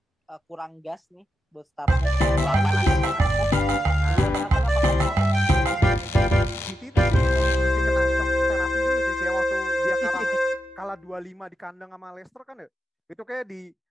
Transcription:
1.88 2.41 C2 medium
1.88 1.96 C5 medium
1.88 bombo low medium
1.88 bombo rim medium
1.88 long guiro medium
2.05 2.35 D5 medium
2.21 2.44 E4 medium
2.21 2.44 G4 medium
2.21 2.44 C5 medium
2.21 bombo rim medium
2.21 high conga medium
2.21 short guiro medium
2.37 2.53 E5 medium
2.37 bombo rim medium
2.37 high conga medium
2.37 short guiro medium
2.54 2.80 G2 medium
2.54 2.69 G5 medium
2.54 bombo rim medium
2.54 long guiro medium
2.71 3.04 G5 loud
2.86 3.00 C2 medium
2.86 3.10 E4 medium
2.86 3.10 G4 medium
2.86 3.10 C5 medium
2.86 bombo low medium
2.86 bombo rim medium
2.86 high conga medium
2.86 short guiro medium
3.03 3.19 E5 medium
3.03 bombo rim medium
3.03 short guiro medium
3.20 3.72 G1 loud
3.20 3.50 D5 loud
3.20 bombo low medium
3.20 bombo rim medium
3.20 long guiro medium
3.52 3.75 D4 medium
3.52 3.76 G4 medium
3.52 3.76 B4 medium
3.52 4.15 F5 medium
3.52 bombo rim medium
3.52 high conga medium
3.52 short guiro medium
3.69 bombo rim medium
3.69 short guiro medium
3.85 4.12 D2 medium
3.85 bombo rim medium
3.85 long guiro medium
4.18 4.31 G1 medium
4.18 4.41 D4 medium
4.18 4.41 G4 medium
4.18 4.42 B4 medium
4.18 bombo low medium
4.18 bombo rim medium
4.18 high conga medium
4.18 low conga medium
4.18 short guiro medium
4.34 bombo rim medium
4.34 short guiro medium
4.51 5.04 C2 loud
4.51 4.58 C5 loud
4.51 bombo low medium
4.51 bombo rim medium
4.51 long guiro medium
4.67 5.01 D5 loud
4.83 5.07 E4 medium
4.83 5.07 G4 medium
4.83 5.07 C5 medium
4.83 bombo rim medium
4.83 high conga medium
4.83 short guiro medium
5.00 5.31 E5 medium
5.00 bombo rim medium
5.00 high conga medium
5.00 short guiro medium
5.17 5.43 G2 loud
5.17 bombo rim medium
5.17 long guiro medium
5.33 5.64 G5 loud
5.49 5.63 C2 medium
5.49 5.72 E4 medium
5.49 5.73 G4 medium
5.49 5.73 C5 medium
5.49 bombo low medium
5.49 bombo rim medium
5.49 high conga medium
5.49 short guiro medium
5.66 5.81 F5 medium
5.66 bombo rim medium
5.66 short guiro medium
5.82 5.95 G1 medium
5.82 5.93 F4 loud
5.82 5.93 G4 loud
5.82 5.93 B4 medium
5.82 5.93 D5 medium
5.82 5.93 F5 loud
5.82 5.93 G5 loud
5.82 bombo low loud
5.82 low conga loud
5.82 long guiro medium
6.15 6.27 G1 loud
6.15 6.26 F4 medium
6.15 6.26 G4 medium
6.15 6.26 B4 loud
6.15 6.26 D5 medium
6.15 6.26 F5 medium
6.15 6.26 G5 medium
6.15 bombo low medium
6.15 low conga medium
6.15 long guiro loud
6.31 6.44 G1 medium
6.31 6.42 F4 loud
6.31 6.42 G4 loud
6.31 6.42 B4 medium
6.31 6.42 D5 medium
6.31 6.42 F5 medium
6.31 6.42 G5 medium
6.31 bombo low loud
6.31 low conga loud
6.31 long guiro medium
6.97 7.10 G1 loud
6.97 7.08 F4 medium
6.97 7.08 G4 medium
6.97 7.08 B4 medium
6.97 7.08 D5 medium
6.97 7.08 F5 medium
6.97 7.08 G5 loud
6.97 bombo low loud
6.97 low conga medium
6.97 long guiro medium
7.11 11.22 C2 medium
7.11 11.21 E4 medium
7.11 11.22 G4 medium
7.11 10.53 C5 medium
7.11 11.23 C5 medium
7.11 bombo low loud
7.11 low conga loud
7.11 long guiro medium

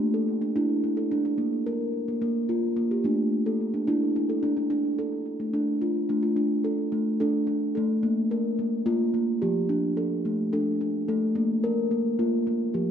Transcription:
0.00 0.40 D4 medium
0.14 0.42 A4 medium
0.42 0.55 D4 medium
0.56 0.82 D4 medium
0.56 0.84 E4 medium
0.84 0.98 D4 medium
0.97 1.25 A4 medium
1.11 1.24 D4 medium
1.25 1.53 D4 medium
1.38 2.07 A#3 medium
1.66 1.94 A#4 medium
2.08 2.20 A#3 medium
2.22 2.71 A#3 medium
2.49 2.77 F4 medium
2.77 2.91 A#3 medium
2.91 3.05 G4 medium
3.04 3.32 A3 medium
3.04 3.73 D4 medium
3.46 3.74 A4 medium
3.74 3.86 D4 medium
3.87 4.15 D4 medium
3.87 4.16 E4 medium
4.16 4.30 D4 medium
4.29 4.57 A4 medium
4.43 4.56 D4 medium
4.57 4.69 D4 medium
4.70 5.44 D4 medium
4.99 5.27 A4 medium
5.40 5.68 A3 medium
5.54 6.03 D4 medium
5.82 6.10 F4 medium
6.09 6.24 A3 medium
6.09 6.34 D4 medium
6.23 6.37 F4 medium
6.36 6.61 D4 medium
6.64 6.93 A4 medium
6.92 7.20 A3 medium
7.20 7.46 D4 medium
7.20 7.48 A4 medium
7.47 7.75 D4 medium
7.75 7.89 A3 medium
7.75 8.03 A4 medium
8.03 8.31 A#3 medium
8.31 8.59 A#4 medium
8.59 8.85 A#3 medium
8.86 9.13 A#3 medium
8.86 9.14 F4 medium
9.14 9.42 A#3 medium
9.42 9.55 F3 medium
9.42 9.70 G4 medium
9.69 9.94 D4 medium
9.97 10.25 A4 medium
10.25 10.53 A3 medium
10.53 10.80 D4 medium
10.53 10.81 A4 medium
10.81 11.09 D4 medium
11.08 11.21 A3 medium
11.08 11.36 A4 medium
11.35 11.61 A#3 medium
11.64 11.92 A#4 medium
11.91 12.18 A#3 medium
12.19 12.46 A#3 medium
12.19 12.47 F4 medium
12.47 12.75 A#3 medium
12.74 12.87 F3 medium
12.74 12.90 G4 medium

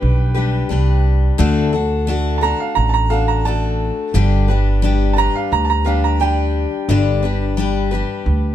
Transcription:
0.00 0.61 B1 medium
0.00 0.36 G3 soft
0.00 0.36 D4 soft
0.00 0.34 G4 soft
0.00 0.33 B4 medium
0.00 1.01 B4 medium
0.00 1.01 G5 medium
0.34 0.68 G3 soft
0.34 0.69 D4 soft
0.34 0.70 G4 medium
0.34 0.70 B4 medium
0.69 1.29 C2 medium
0.69 1.38 G3 medium
0.69 1.39 D4 medium
0.69 1.40 G4 medium
0.69 1.40 B4 medium
1.38 2.52 D2 loud
1.38 1.73 D3 medium
1.38 1.73 A3 medium
1.38 1.74 D4 loud
1.38 1.73 F#4 medium
1.38 1.71 A4 loud
1.73 2.07 D4 soft
1.73 2.08 F#4 medium
1.73 2.08 A4 medium
2.07 2.42 A3 medium
2.07 2.42 D4 medium
2.07 2.42 F#4 medium
2.07 2.40 A4 medium
2.38 3.09 A4 medium
2.38 2.42 A5 medium
2.43 3.13 D4 soft
2.43 3.11 F#4 soft
2.43 2.59 A#5 loud
2.60 2.76 F5 medium
2.75 3.89 A1 medium
2.75 2.92 A#5 medium
2.89 2.93 A5 medium
2.94 3.10 A#5 medium
3.10 3.45 D4 soft
3.10 3.46 F#4 soft
3.10 3.45 A4 medium
3.10 3.27 F5 medium
3.28 3.44 A#5 medium
3.45 4.14 A3 medium
3.45 4.15 D4 soft
3.45 4.15 F#4 medium
3.45 4.15 A4 medium
3.45 4.12 A5 medium
4.14 5.27 G1 medium
4.14 4.48 G2 medium
4.14 4.49 D3 medium
4.14 4.49 G3 medium
4.14 4.49 D4 medium
4.14 4.48 G4 medium
4.14 4.47 B4 medium
4.48 4.81 G3 soft
4.48 4.82 D4 medium
4.48 4.83 G4 medium
4.48 4.83 B4 medium
4.82 5.17 G3 medium
4.82 5.17 D4 medium
4.82 5.16 G4 medium
4.82 5.15 B4 medium
5.13 5.83 B4 soft
5.13 5.17 A5 medium
5.18 5.87 G3 soft
5.18 5.87 D4 soft
5.18 5.85 G4 soft
5.18 5.34 A#5 loud
5.36 5.51 F5 medium
5.52 6.64 D2 medium
5.52 5.68 A#5 medium
5.65 5.69 A5 medium
5.70 5.85 A#5 medium
5.85 6.18 G3 soft
5.85 6.19 D4 medium
5.85 6.20 G4 medium
5.85 6.20 B4 medium
5.85 6.02 F5 medium
6.04 6.19 A#5 medium
6.20 6.88 G3 soft
6.20 6.90 D4 medium
6.20 6.89 G4 medium
6.20 6.90 B4 medium
6.20 6.87 G5 medium
6.89 8.02 G1 loud
6.89 7.23 G2 medium
6.89 7.23 D3 medium
6.89 7.24 G3 medium
6.89 7.24 D4 medium
6.89 7.23 G4 medium
6.89 7.21 B4 medium
7.23 7.56 G3 soft
7.23 7.57 D4 soft
7.23 7.58 G4 soft
7.23 7.57 B4 medium
7.57 7.92 G3 medium
7.57 7.92 D4 medium
7.57 7.91 G4 medium
7.57 7.90 B4 medium
7.91 8.54 G3 medium
7.91 8.54 D4 medium
7.91 8.54 G4 soft
7.91 8.54 B4 medium
8.26 8.54 D2 medium

